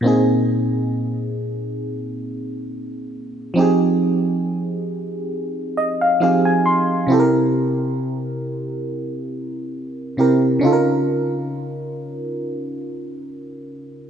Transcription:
0.01 A#2 A#3 C4
0.06 D#4 G#4
3.54 F3 C4 D#4
3.59 G4 G#4
5.77 D#5
6.01 F5
6.20 F3 C4 D#4 G4 G#4 F5
6.45 G#5
6.66 C6
7.07 C3 C4 E4
7.12 G4 A4
7.20 A#4
10.17 C3 C4 E4 G4 A#4
10.59 C#3 C#4 D#4
10.65 F4 A4
10.73 A#4

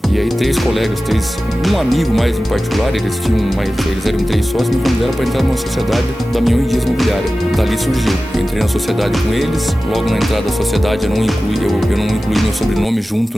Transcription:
0.04 A#1 F3 A#3 C#4 F4, kick, closed hi-hat
0.31 A#2, closed hi-hat, high conga
0.44 A#1, closed hi-hat
0.57 A#1, kick, snare, closed hi-hat
0.71 A#1
0.84 A#1 A4, closed hi-hat
0.97 A#1, closed hi-hat
1.11 A#1 A#4, kick, closed hi-hat
1.24 closed hi-hat
1.38 A#1, closed hi-hat
1.51 A#1, closed hi-hat
1.65 A#1, kick, snare, closed hi-hat
1.91 A#1 A#4, closed hi-hat, high conga
2.05 A#1, closed hi-hat
2.18 A#1 A3 C4 A4, kick, closed hi-hat
2.45 A#1, closed hi-hat
2.58 A#1, closed hi-hat
2.71 A#1 A4, kick, snare, closed hi-hat
2.85 A#1
2.98 A#1 F4, closed hi-hat
3.12 F2, closed hi-hat
3.25 A#1, kick, closed hi-hat
3.39 closed hi-hat
3.52 A#1, closed hi-hat
3.65 A#1, closed hi-hat
3.79 F1, kick, snare, closed hi-hat
4.05 F1 F4, closed hi-hat, high conga
4.19 F1, closed hi-hat
4.32 A#1 F3 A#3 C#4 F4, kick, closed hi-hat
4.59 A#2, closed hi-hat, high conga
4.73 A#1, closed hi-hat
4.86 A#1, kick, snare, closed hi-hat
4.99 A#1
5.13 A#1 A4, closed hi-hat
5.26 A#1, closed hi-hat
5.39 A#1 A#4, kick, closed hi-hat
5.53 closed hi-hat
5.66 A#1, closed hi-hat
5.80 A#1, closed hi-hat
5.93 A#1, kick, snare, closed hi-hat
6.20 A#1 A#4, closed hi-hat, high conga
6.33 A#1, closed hi-hat
6.47 A#1 F#3 A#3 D#4 A4, kick, closed hi-hat
6.73 A#1, closed hi-hat
6.87 A#1, closed hi-hat
7.00 A#1 A4, kick, snare, closed hi-hat
7.14 A#1
7.27 A#1 F4, closed hi-hat
7.40 F2, closed hi-hat
7.54 A#1, kick, closed hi-hat
7.67 snare, closed hi-hat
7.81 A#1, closed hi-hat
7.94 A#1, closed hi-hat
8.07 F1, kick, snare, closed hi-hat
8.34 F1 F4, closed hi-hat, high conga
8.48 F1, closed hi-hat
8.61 A#1 F3 A#3 C#4 F4, kick, closed hi-hat
8.74 C#4
8.88 A#2 F4, closed hi-hat, high conga
9.01 A#1 A#4, closed hi-hat
9.14 A#1 F4, kick, snare, closed hi-hat
9.28 A#1 C#4
9.41 A#1 A#3 A4, closed hi-hat
9.55 A#1 C#4, closed hi-hat
9.68 A#1 F4 A#4, kick, closed hi-hat
9.81 A#4, closed hi-hat
9.95 A#1 F4, closed hi-hat
10.08 A#1 C#4, closed hi-hat
10.22 A#1 A#3, kick, snare, closed hi-hat
10.35 C#4
10.48 A#1 F4 A#4, closed hi-hat, high conga
10.62 A#1 A#4, closed hi-hat
10.75 A#1 F3 A3 C4 A4, kick, closed hi-hat
10.89 C4
11.02 A#1 F4, closed hi-hat
11.15 A#1 A4, closed hi-hat
11.29 A#1 F4 A4, kick, snare, closed hi-hat
11.42 A#1 C4
11.56 A#1 A3 F4, closed hi-hat
11.69 F2 C4, closed hi-hat
11.82 A#1 F4, kick, closed hi-hat
11.96 A4, closed hi-hat
12.09 A#1 F4, closed hi-hat
12.23 A#1 C4, closed hi-hat
12.36 F1 A3, kick, snare, closed hi-hat
12.49 C4
12.63 F1 F4, closed hi-hat, high conga
12.76 F1 A4, closed hi-hat

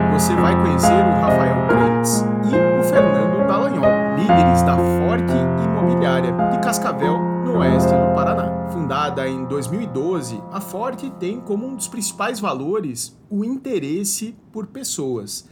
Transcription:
Already playing: F2 C3 G#3 C4 F4 G#4
0.37 F2
0.83 G#3 F5
1.27 C3 D#5
1.69 A#2 A#4
1.75 G#4
1.81 A#4
2.13 G#3
2.53 F3 C5
2.96 G#3 C#5
3.39 C#4
3.83 G#3 D#5
4.29 F2 F5
4.78 F3
5.29 C3
5.82 F3
6.39 G#3 F5
7.02 F3 A#5
7.54 F2
7.61 C3
7.68 G#3
7.76 F4
7.83 C5
7.90 F5

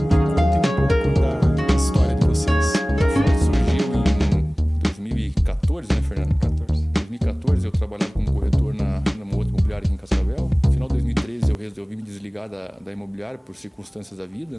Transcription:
0.00 closed hi-hat
0.10 D#2 F#3 C#4 D#4 G#4 F5, kick, closed hi-hat
0.26 closed hi-hat
0.37 D#2 F5, closed hi-hat
0.52 closed hi-hat
0.64 C#5, snare, clap, closed hi-hat
0.78 C#2
0.90 A#4, kick, closed hi-hat
1.04 C#2, closed hi-hat
1.16 D#2, kick, closed hi-hat
1.31 closed hi-hat
1.42 D#2, kick, closed hi-hat
1.57 F#4, closed hi-hat
1.69 C#2, snare, clap, closed hi-hat
1.83 closed hi-hat
1.95 D2, kick, open hi-hat
2.10 closed hi-hat
2.21 D#2, kick, closed hi-hat
2.36 closed hi-hat
2.47 D#2 C#5, closed hi-hat
2.62 closed hi-hat
2.75 snare, clap, closed hi-hat
2.89 C#2, closed hi-hat
2.98 A4 A#4, kick, closed hi-hat
3.15 G#1 D#4, closed hi-hat
3.27 kick, snare, closed hi-hat
3.41 D#2, closed hi-hat
3.53 A#1, snare, closed hi-hat
3.67 D#2, snare, closed hi-hat
3.79 snare, closed hi-hat
3.94 C2, closed hi-hat
4.05 C#2, snare, open hi-hat
4.20 D2, snare, closed hi-hat
4.32 D#2, kick, closed hi-hat
4.58 D#2, closed hi-hat
4.85 snare, clap, closed hi-hat
5.11 C#2, closed hi-hat
5.37 F#1, kick, closed hi-hat
5.63 kick, closed hi-hat
5.90 C#2, snare, clap, closed hi-hat
6.16 D2, closed hi-hat
6.31 kick
6.42 D#2, kick, closed hi-hat
6.69 D#2, closed hi-hat
6.96 snare, clap, closed hi-hat
7.21 D#2, kick, closed hi-hat
7.47 F#2, kick, closed hi-hat
7.74 kick, closed hi-hat
8.00 snare, clap, closed hi-hat
8.15 F#1
8.27 C#2, closed hi-hat
8.42 C2
8.53 C#2, kick, closed hi-hat
8.79 C#2, closed hi-hat
9.06 snare, clap, closed hi-hat
9.32 B1, closed hi-hat
9.58 F#1, kick, closed hi-hat
9.85 kick, closed hi-hat
10.11 B1, snare, clap, closed hi-hat
10.38 C2, closed hi-hat
10.52 kick
10.64 C#2, kick, closed hi-hat
10.90 C#2, closed hi-hat
11.17 snare, clap, closed hi-hat
11.42 C#2, kick, closed hi-hat

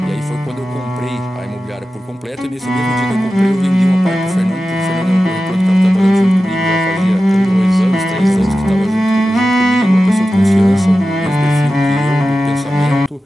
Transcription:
0.02 D3
0.56 B2
2.37 C#4
2.62 B2 B3
3.10 A3
3.35 G3
3.58 F#3
4.06 E3
4.30 F#3
4.53 E3
5.02 F#3
5.25 E3
5.50 F#3
5.99 G3
6.24 F#3
6.48 E3
6.97 F#3
7.20 G3
7.45 F#3
7.93 E3
8.18 G3
8.42 D2
8.65 G3
8.89 A3
9.37 B3
9.84 F#3
10.09 A3
10.32 G2 G3
10.79 F#3
11.03 E3
11.26 D3
11.73 C#3
11.97 D3
12.21 C#3
12.67 D3
12.91 C#3

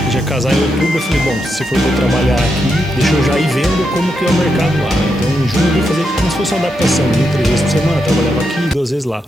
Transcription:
Already playing: G1 G2 D3 G3 G4
0.17 G1 G2 D3, open hi-hat
0.48 D2 D3 A3 D4, snare, open hi-hat
0.80 C6, open hi-hat
0.97 D6, snare
1.11 C6, kick, open hi-hat
1.30 A#5
1.43 G5, open hi-hat
1.61 A#5
1.74 C2 C3 G3 C4 G5, snare, open hi-hat
1.92 F5
2.09 G5, snare
2.22 floor tom
2.36 G1 G2 D3 G3 D4 G4 A#5, kick, crash
2.68 G1 G2 D3 G5, ride
3.00 D2 D3 A3 D4 F5, snare, ride
3.20 D5
3.32 ride
3.37 F5
3.52 D5
3.64 kick, ride
3.68 C#5
3.84 C5
3.96 A#4, ride
4.16 C5
4.27 F1 F2 C3 F3, snare, ride
4.32 A#4
4.47 G4
4.59 G1 G2 D3 G4, ride
4.90 G1 G2 D3 G3 D4 G4 D5 A#5, kick, ride
5.22 G1 G2 D3, ride
5.53 D2 D3 A3 D4 G5, snare, ride
5.71 F5
5.86 D5, ride
6.04 C5, snare
6.18 A#4, kick, ride
6.35 G4
6.50 F4, ride
6.66 D4
6.79 F1 F2 C3 F3 D4, snare, ride
7.11 G1 G2 D3, ride
7.44 G1 G2 D3 G3 D#4 G#4 B4, kick, ride
7.65 D4 G4 D5 A#5
7.76 G1 G2 D3, ride
8.07 D2 D3 A3 D4, snare, ride
8.40 A#5, ride
8.56 G5

